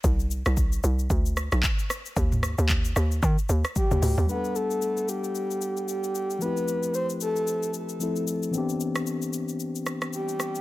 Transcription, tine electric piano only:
X:1
M:4/4
L:1/8
Q:"Swing 16ths" 1/4=113
K:G
V:1 name="Tine electric piano"
z8 | z8 | [G,A,B,DAf]8 | [=F,A,CEG]6 [F,A,CEA]2 |
[E,B,CDG]8 |]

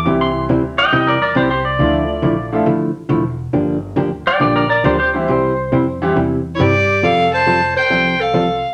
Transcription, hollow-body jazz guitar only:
X:1
M:4/4
L:1/8
Q:"Swing" 1/4=138
K:F
V:1 name="Hollow-body jazz guitar"
[C,G,CEG] z [C,G,CEG] z [C,G,CEG] z [C,G,CEG] z | [D,F,A,E] z [D,F,A,E] z [D,F,A,E] z [D,F,A,E] z | [D,F,B,DG] z [D,F,B,DG] z [D,F,B,DG] z [D,F,B,DG] z | [C,G,CEG] z [C,G,CEG] z [C,G,CEG] z [C,G,CEG] z |
[F,G,CFA] z [F,G,CFA] z [F,G,CFA] z [F,G,CFA] z |]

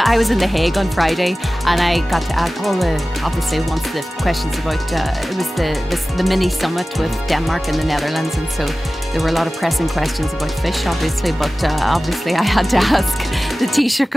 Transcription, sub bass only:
X:1
M:4/4
L:1/8
Q:1/4=174
K:F#
V:1 name="Sub bass" clef=bass
G,,,3 G,,,3 z2 | G,,,3 G,,,3 z2 | G,,,3 G,,,3 z2 | G,,,3 G,,,3 z2 |
F,,,3 F,,,3 z2 | F,,,3 F,,,3 z2 | F,,,3 F,,,3 z2 | F,,,3 F,,,2 A,,,2 A,,, |
G,,,3 G,,,3 z2 | G,,,3 G,,,3 z2 |]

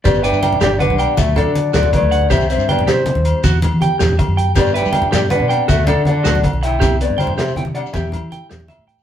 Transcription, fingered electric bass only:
X:1
M:12/8
L:1/16
Q:3/8=107
K:G
V:1 name="Fingered electric bass" clef=bass
G,,,3 G,,2 z G,,,3 B,,,2 z D,,3 D,3 D,,2 z D,,3 | C,,3 G,,3 C,3 _E,,2 z =E,,3 E,2 z E,,2 z F,,3 | G,,3 G,2 z G,,3 B,,2 z D,,3 D,3 D,,2 z B,,,3 | C,,3 G,,3 C,3 C,2 z E,,3 E,2 z E,,2 z A,,3 |]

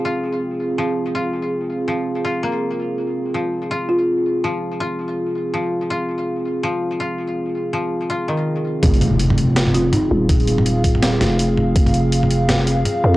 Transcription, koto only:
X:1
M:4/4
L:1/8
Q:"Swing 16ths" 1/4=164
K:Fm
V:1 name="Koto"
F4 F,2 F2- | F2 F,2 F B, z2 | z2 F,2 F4 | F,2 F4 F,2 |
F4 F,2 F2- | F2 F,2 F E, z2 | z8 | z8 |
z8 |]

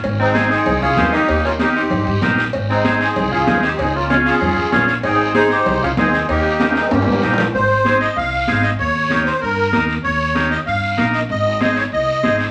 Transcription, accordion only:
X:1
M:4/4
L:1/8
Q:1/4=192
K:Ab
V:1 name="Accordion"
z E2 A2 A2 G- | G F G G3 z2 | z E2 A2 A2 G | A F F A4 z |
A2 c c2 A A2 | G3 E G3 z | c3 e f3 e | d3 c B3 z |
d3 e f2 f e | e2 e d e3 z |]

